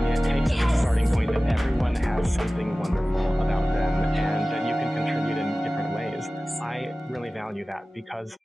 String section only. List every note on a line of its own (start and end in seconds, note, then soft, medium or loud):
0.00 2.90 D#3 medium
0.00 2.92 C#4 medium
0.00 2.92 F5 medium
0.00 2.92 F#5 medium
2.91 7.10 D#3 medium
3.01 7.19 C#4 medium
3.07 7.26 F5 medium
3.12 7.26 F#5 medium